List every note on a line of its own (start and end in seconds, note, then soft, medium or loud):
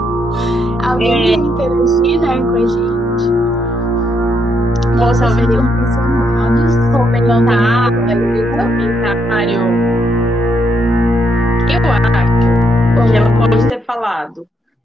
0.00 13.70 A#1 medium
0.00 13.70 A#2 medium
0.00 13.70 G#3 medium
0.00 13.70 A#3 medium
0.00 11.49 F4 medium
0.00 13.70 G#4 medium
0.00 13.70 A#4 medium
12.25 13.70 D#4 medium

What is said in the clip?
Alguém é... quer interagir, né, com a gente? Ou talvez estão pressionados. Comentar, comentário eu acho Oi. que ela pode ter falado.